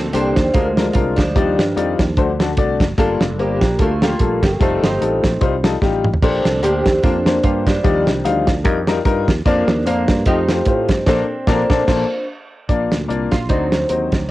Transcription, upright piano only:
0.00 0.32 A#2 medium
0.13 0.37 A#3 medium
0.13 0.37 D4 medium
0.13 0.37 A4 medium
0.13 0.37 C5 medium
0.54 1.14 D3 medium
0.54 0.66 G#3 medium
0.54 0.66 D4 medium
0.54 0.66 F4 medium
0.54 0.66 A#4 medium
0.77 0.86 G#3 medium
0.77 0.86 D4 medium
0.77 0.86 F4 medium
0.77 0.86 A#4 medium
0.95 1.18 G#3 medium
0.95 1.18 D4 medium
0.95 1.18 F4 medium
0.95 1.18 A#4 medium
1.36 1.95 D#3 medium
1.36 1.59 G3 medium
1.36 1.59 D#4 medium
1.36 1.59 F4 medium
1.36 1.59 D5 loud
1.76 1.99 G3 medium
1.76 1.99 D#4 medium
1.76 1.99 F4 medium
1.76 2.00 D5 medium
2.17 2.77 D3 medium
2.17 2.29 A3 medium
2.17 2.29 D4 medium
2.17 2.29 F#4 medium
2.17 2.29 C5 loud
2.40 2.49 A3 medium
2.40 2.49 D4 medium
2.40 2.49 F#4 medium
2.40 2.49 A4 medium
2.58 2.81 A3 medium
2.58 2.81 D4 medium
2.58 2.81 F#4 medium
2.58 2.81 D5 loud
2.98 3.58 G2 medium
2.98 3.21 G3 loud
2.98 3.21 A#3 medium
2.98 3.21 F4 medium
2.98 3.21 A4 loud
3.38 3.62 G3 medium
3.38 3.62 A#3 medium
3.38 3.62 F4 medium
3.38 3.62 C5 medium
3.79 3.91 G3 medium
3.79 3.91 A#3 medium
3.79 3.91 F4 medium
3.79 3.91 A4 medium
4.02 4.11 G3 medium
4.02 4.11 A#3 medium
4.02 4.11 F4 medium
4.02 4.11 G4 medium
4.20 4.43 G3 medium
4.20 4.43 A#3 medium
4.20 4.43 F4 medium
4.20 4.43 A4 medium
4.60 4.83 G3 loud
4.60 4.83 D#4 medium
4.60 4.83 F4 medium
4.60 4.84 A4 loud
5.01 5.24 G3 medium
5.01 5.24 D#4 medium
5.01 5.24 F4 medium
5.01 5.24 A4 medium
5.41 5.53 G3 medium
5.41 5.53 D#4 medium
5.41 5.53 F4 medium
5.41 5.53 C5 loud
5.63 5.73 G3 medium
5.63 5.73 D#4 medium
5.63 5.73 F4 medium
5.63 5.73 A4 medium
5.82 6.05 G3 medium
5.82 6.05 D#4 medium
5.82 6.05 F4 medium
5.82 6.05 G4 medium
6.23 6.82 A#2 medium
6.23 6.46 A#3 medium
6.23 6.46 D4 medium
6.23 6.46 G4 medium
6.23 6.46 C5 loud
6.62 6.86 A#3 medium
6.62 6.86 D4 medium
6.62 6.86 G4 medium
6.62 6.86 A#4 medium
7.04 7.15 A#3 medium
7.04 7.15 D4 medium
7.04 7.15 G4 medium
7.04 7.15 A#4 medium
7.26 7.35 A#3 medium
7.26 7.35 D4 medium
7.26 7.35 G4 medium
7.26 7.35 C5 medium
7.43 7.67 A#3 medium
7.43 7.66 D4 medium
7.43 7.67 G4 medium
7.43 7.67 C5 medium
7.84 8.43 D#3 medium
7.84 8.07 G3 loud
7.84 8.07 D#4 medium
7.84 8.07 F4 medium
7.84 8.07 D5 loud
8.25 8.48 G3 medium
8.25 8.48 D#4 medium
8.25 8.48 F4 medium
8.25 8.48 F5 medium
8.64 8.76 G3 medium
8.64 8.76 D#4 medium
8.64 8.76 F4 medium
8.64 8.76 A#4 loud
8.88 8.97 G3 medium
8.88 8.97 D#4 medium
8.88 8.97 F4 medium
8.88 8.97 A#4 loud
9.05 9.28 G3 medium
9.05 9.28 D#4 medium
9.05 9.28 F4 medium
9.05 9.28 A#4 loud
9.45 9.68 A#3 medium
9.45 9.69 D4 medium
9.45 9.69 F4 medium
9.45 9.69 D5 loud
9.85 10.09 A#3 medium
9.85 10.09 D4 medium
9.85 10.09 F4 medium
9.85 10.09 C5 medium
10.27 10.38 A3 medium
10.27 10.38 F4 medium
10.27 10.38 G4 medium
10.27 10.38 D#5 medium
10.49 10.58 A3 medium
10.49 10.58 F4 medium
10.49 10.58 G4 medium
10.49 10.58 C5 medium
10.67 10.90 A3 medium
10.67 10.90 F4 medium
10.67 10.90 G4 medium
10.67 10.90 C5 medium
11.07 11.23 A#2 medium
11.07 11.23 A#3 loud
11.07 11.23 D4 loud
11.07 11.23 A4 loud
11.07 11.23 C5 medium
11.47 11.63 A#3 medium
11.47 11.63 D4 medium
11.47 11.63 A4 loud
11.47 11.63 D5 loud
11.70 11.82 A#3 loud
11.70 11.82 D4 loud
11.70 11.82 A4 loud
11.70 11.82 D5 loud
11.87 12.03 A#3 loud
11.87 12.03 D4 medium
11.87 12.03 A4 loud
11.87 12.03 C5 loud
12.69 13.28 A#2 medium
12.69 12.92 A#3 medium
12.69 12.92 D4 medium
12.69 12.92 F4 medium
12.69 12.92 D5 medium
13.08 13.32 A#3 medium
13.08 13.32 D4 medium
13.08 13.32 F4 medium
13.08 13.32 D5 medium
13.50 14.09 D3 medium
13.50 13.72 C4 medium
13.50 13.72 D#4 medium
13.50 13.72 F#4 medium
13.50 13.73 D5 medium
13.89 14.12 C4 medium
13.89 14.13 D#4 medium
13.89 14.13 F#4 medium
13.89 14.13 C5 medium

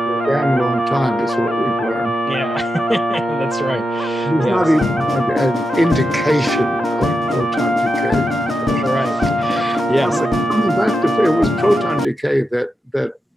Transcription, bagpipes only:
0.00 12.05 A#2 medium
0.00 12.05 A#3 medium
0.00 12.05 F4 medium
0.00 0.20 D5 medium
0.20 0.25 F5 loud
0.25 0.42 D#5 loud
0.42 0.57 F5 loud
0.57 0.74 D5 medium
0.57 0.60 G5 medium
0.74 0.78 F5 medium
0.78 0.96 D5 medium
0.96 1.29 A#4 medium
1.29 1.48 C5 medium
1.29 1.33 D5 medium
1.48 1.79 D5 medium
1.48 1.51 F5 medium
1.79 1.88 G5 medium
1.79 1.83 A5 medium
1.88 2.05 F5 medium
2.05 2.34 D5 loud
2.34 2.43 F5 medium
2.34 2.38 G5 medium
2.43 2.56 D#5 medium
2.56 2.61 G5 medium
2.61 2.75 F5 medium
2.75 2.88 D5 medium
2.75 2.79 G5 medium
2.88 2.96 D#5 medium
2.88 2.91 F5 medium
2.96 3.14 D5 medium
3.14 3.52 A#4 medium
3.52 3.70 C5 medium
3.70 4.00 A#4 medium
4.00 4.07 C5 medium
4.00 4.03 D5 medium
4.07 4.40 A#4 medium
4.40 4.45 G#4 medium
4.45 4.63 A#4 medium
4.63 4.78 D#5 medium
4.78 4.97 F5 loud
4.78 4.82 G5 loud
4.97 5.16 D5 medium
4.97 5.00 G5 medium
5.16 5.29 D5 medium
5.16 5.20 F5 medium
5.29 5.37 C5 medium
5.37 5.70 A#4 medium
5.70 5.74 C5 medium
5.74 5.84 A#4 medium
5.84 5.91 D5 medium
5.91 6.30 C5 loud
6.30 6.44 A#4 medium
6.44 6.80 G4 medium
6.44 6.48 C5 medium
6.80 6.84 C5 medium
6.84 7.03 A#4 medium
7.03 7.28 D5 loud
7.28 7.40 D#5 medium
7.28 7.32 F5 medium
7.40 7.54 D5 medium
7.54 7.58 G5 loud
7.58 7.86 F5 loud
7.86 7.96 G5 loud
7.96 8.10 G5 loud
8.10 8.27 F5 loud
8.10 8.14 A5 loud
8.27 8.46 F5 loud
8.27 8.31 G5 loud
8.46 8.68 D#5 medium
8.46 8.50 G5 medium
8.68 8.83 D5 medium
8.83 9.06 D5 medium
8.83 8.87 F5 medium
9.06 9.19 D#5 medium
9.19 9.43 F5 loud
9.19 9.23 G5 loud
9.43 9.57 D5 medium
9.57 9.75 D5 medium
9.57 9.61 F5 medium
9.75 9.79 F5 medium
9.79 10.12 A#4 medium
10.12 10.17 D5 medium
10.17 10.25 C5 medium
10.25 10.33 D#5 medium
10.33 10.69 D5 loud
10.69 10.84 F5 medium
10.84 10.94 D5 medium
10.84 10.88 G5 medium
10.94 11.03 C5 medium
11.03 11.25 D5 loud
11.25 11.44 D#5 medium
11.44 11.58 F5 loud
11.58 11.77 D5 medium
11.58 11.62 G5 medium
11.77 11.81 F5 medium
11.81 11.99 D5 medium
11.99 12.05 A#4 medium

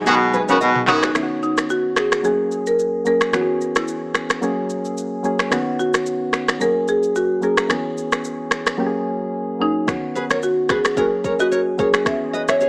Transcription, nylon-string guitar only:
0.06 0.15 D#4 medium
0.06 0.14 G#4 medium
0.34 0.42 G#4 medium
0.34 0.42 B4 medium
0.49 0.56 A#4 medium
0.49 0.55 C#5 medium
0.61 0.69 B4 medium
0.61 0.69 D#5 medium
0.88 0.97 A#4 medium
0.88 0.96 C#5 medium
1.03 1.10 G#4 medium
1.03 1.10 B4 medium
10.15 10.24 G#4 medium
10.15 10.23 B4 medium
10.30 10.37 A#4 medium
10.30 10.37 C#5 medium
10.70 10.78 G#4 medium
10.70 10.78 B4 medium
10.97 11.06 F#4 medium
10.97 11.05 A#4 medium
11.24 11.33 A#4 medium
11.24 11.32 C#5 medium
11.39 11.46 B4 medium
11.39 11.46 D#5 medium
11.52 11.60 A#4 medium
11.52 11.60 C#5 medium
11.79 11.87 A#4 medium
11.79 11.87 C#5 medium
12.33 12.42 B4 medium
12.33 12.41 D#5 medium
12.48 12.56 C#5 medium
12.48 12.55 E5 medium
12.61 12.68 G#4 medium
12.61 12.68 C#5 medium

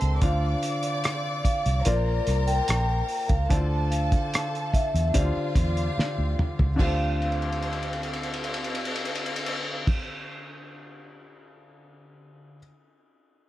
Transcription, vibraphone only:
0.00 0.17 A5 medium
0.21 1.43 F5 medium
1.44 1.87 F5 medium
1.85 2.49 D5 medium
2.47 3.32 G5 medium
3.29 3.50 F5 medium
3.50 3.92 A5 medium
3.90 4.66 F5 medium
4.67 4.74 F5 medium
4.73 5.16 E5 medium
5.14 6.33 D5 medium
6.79 10.00 F5 medium

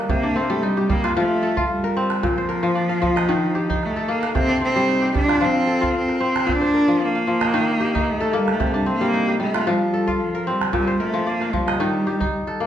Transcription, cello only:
0.00 0.13 G3 medium
0.11 0.38 A#3 medium
0.37 0.43 A3 medium
0.42 0.52 A#3 medium
0.50 0.66 A3 medium
0.64 0.92 G3 medium
0.91 1.17 A#3 medium
1.18 1.67 A3 medium
1.72 2.28 G3 medium
2.27 3.87 F3 loud
3.85 4.13 A3 medium
4.11 4.37 A#3 medium
4.38 4.61 C4 loud
4.65 5.13 C4 loud
5.18 5.46 D4 medium
5.45 5.96 C4 loud
5.98 6.54 C4 medium
6.53 7.06 D4 loud
7.05 8.12 A#3 medium
8.11 8.38 A3 medium
8.37 8.54 G3 medium
8.53 8.74 A3 medium
8.73 8.92 G3 medium
8.90 9.41 A#3 loud
9.42 9.71 A3 medium
9.70 10.23 G3 medium
10.21 10.51 F3 medium
10.49 10.75 G3 medium
10.76 11.00 G3 medium
11.02 11.32 A3 medium
11.31 11.56 A#3 medium
11.55 12.61 G3 medium

